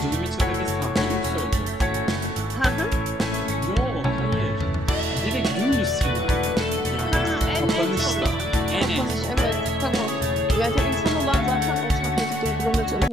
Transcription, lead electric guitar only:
4.90 5.47 E5 loud
5.47 6.04 D5 loud
6.04 6.60 B4 medium
6.60 7.15 A4 medium
7.16 8.01 A4 medium
7.99 8.26 E5 medium
8.27 8.78 D5 medium
9.39 9.94 E5 loud
9.95 10.52 C#5 loud
10.50 10.79 A4 medium
10.78 11.36 E5 loud
11.33 13.08 F#5 medium

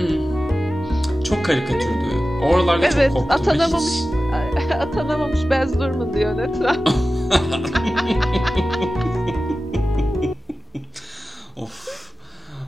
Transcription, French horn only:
0.00 1.40 D#4 medium
1.70 3.48 C#4 medium
3.71 5.74 D#4 medium
5.73 7.36 F#4 medium
7.34 7.73 E4 medium
7.74 9.44 F#4 medium
9.74 10.16 G#4 loud
10.14 10.33 F#4 medium

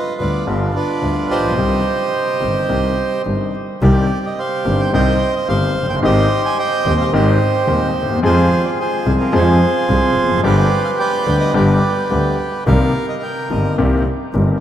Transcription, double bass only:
0.20 0.43 D2 medium
0.47 0.70 G1 medium
1.02 1.25 D2 medium
1.30 1.57 A#1 medium
1.57 1.80 C2 medium
2.41 2.64 G1 medium
2.69 2.92 C2 medium
3.26 3.49 G1 medium
3.82 4.05 C2 loud
4.66 4.89 G1 medium
4.93 5.16 C2 medium
5.49 5.71 G1 medium
5.76 6.02 F#1 medium
6.03 6.26 G#1 loud
6.86 7.08 D#2 medium
7.12 7.36 G#1 loud
7.68 7.91 D#2 medium
7.96 8.23 D#2 medium
8.23 8.46 F2 loud
9.06 9.29 C2 medium
9.33 9.56 F2 loud
9.89 10.12 C2 medium
10.16 10.43 F1 medium
10.44 10.67 G1 loud
11.27 11.50 D2 medium
11.54 11.78 G1 medium
12.11 12.34 D2 medium
12.67 12.90 C2 loud
13.50 13.74 G1 medium
13.78 14.02 C2 loud
14.34 14.57 G1 medium

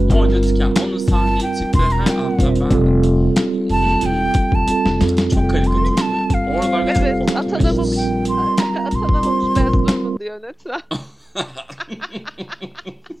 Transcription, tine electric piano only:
0.00 0.12 G#3 medium
0.00 0.12 C#4 medium
0.00 0.13 F#4 medium
0.00 0.12 B4 medium
0.09 1.21 G3 medium
0.09 1.21 C4 medium
0.09 1.22 F4 medium
0.14 1.23 A#4 loud
2.05 2.33 G3 medium
2.05 2.34 C4 medium
2.05 2.35 F4 medium
2.05 2.35 A#4 medium
2.37 2.66 G3 medium
2.37 2.67 C4 medium
2.37 2.67 F4 medium
2.42 2.68 C5 medium
2.70 3.82 G3 loud
2.70 3.82 C4 medium
2.70 3.83 F4 medium
2.74 3.84 A4 loud
4.67 4.95 G3 medium
4.67 4.95 C4 medium
4.67 4.96 F4 medium
4.71 4.97 A4 medium
4.99 5.27 G3 medium
4.99 5.28 C4 medium
4.99 5.29 F4 medium
5.03 5.29 A4 medium
5.32 6.43 G3 medium
5.32 6.44 C4 medium
5.32 6.45 F4 medium
5.37 5.41 G#4 medium
5.43 6.49 A4 medium
6.63 6.91 G3 medium
6.63 6.91 C4 medium
6.63 6.92 F4 medium
6.67 6.93 C5 medium
6.96 7.59 G3 medium
6.96 7.61 C4 medium
6.96 7.62 F4 medium
7.01 7.05 G4 soft
7.07 7.64 A4 medium
7.61 8.72 G3 medium
7.61 8.72 C4 medium
7.61 8.73 F4 medium
7.65 7.70 A4 medium
7.71 8.77 A#4 medium
9.22 9.51 G3 medium
9.22 9.51 C4 medium
9.22 9.52 F4 medium
9.27 9.53 C5 medium
9.56 10.17 G3 medium
9.56 10.17 C4 medium
9.56 10.17 F4 medium
9.60 10.17 A#4 medium

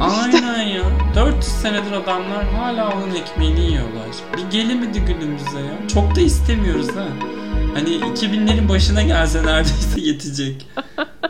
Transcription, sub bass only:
0.82 1.11 C#2 medium
1.14 1.43 A#1 medium
1.46 1.61 F#1 medium
2.42 2.57 F#1 medium
3.37 3.66 C#2 medium
4.97 5.12 G#1 medium
5.93 6.21 D#2 medium
6.25 6.53 C#2 medium
6.57 6.72 G#1 medium
7.53 7.68 G#1 medium
8.49 9.14 D#2 medium
9.12 9.96 G#1 medium

